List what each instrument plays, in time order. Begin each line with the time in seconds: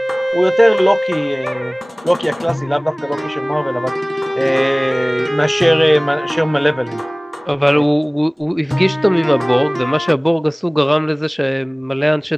Already playing: qanun C5 D5, clarinet C5
0.09 riq, darbuka tek
0.43 riq, darbuka ka
0.78 riq, darbuka tek
1.12 riq, darbuka tek
1.44 clarinet D5, riq, darbuka tek
1.53 clarinet C5
1.62 clarinet A#4
1.72 clarinet C5
1.81 riq, darbuka tek
1.89 riq
1.98 riq, darbuka ka
2.06 riq
2.14 riq, darbuka tek
2.23 riq
2.32 riq, darbuka ka
2.40 riq
2.49 clarinet D#4, riq, darbuka dum
2.57 clarinet F4
2.67 clarinet D#4
2.76 clarinet F4
2.82 clarinet D#4
2.91 clarinet F4
2.97 clarinet D#4, qanun D#4
3.12 qanun G#4
3.18 qanun G4, clarinet G4, riq, darbuka tek
3.53 clarinet F4, darbuka ka
3.87 qanun G4, clarinet G4, riq, darbuka tek
3.95 qanun G4
4.02 qanun G4
4.10 qanun G4
4.17 qanun G4
4.22 qanun G4, riq, darbuka tek
4.41 qanun G4
4.46 qanun F4 G4
4.56 clarinet G#4, qanun G#4, riq, darbuka tek
4.91 clarinet A#4, riq
5.19 qanun G4
5.25 qanun G#4, clarinet G#4, riq
5.60 qanun G4, clarinet G4, riq, darbuka dum
5.95 qanun F4, clarinet F4
6.29 qanun D#4, clarinet D#4, riq, darbuka tek
6.65 darbuka ka
6.86 qanun G4
6.91 qanun F4
6.98 riq, darbuka tek
7.33 riq, darbuka tek
7.67 riq, darbuka tek
8.02 riq
8.37 riq
8.71 qanun D#4, clarinet D#4, riq, darbuka dum
9.24 qanun F4
9.40 qanun G4, clarinet G4, riq, darbuka tek
9.75 clarinet F4, qanun F4, darbuka ka
10.08 qanun G4, clarinet G4, riq, darbuka tek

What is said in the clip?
הוא יותר לוקי, אה, לוקי הקלאסי, לאו דווקא לוקי של מארוול, אבל אה, מאשר, אה, מאשר מלבלנט. אבל הוא, הוא, הוא הפגיש אותם עם הבורג, ומה שהבורג עשו גרם לזה שמלא אנשי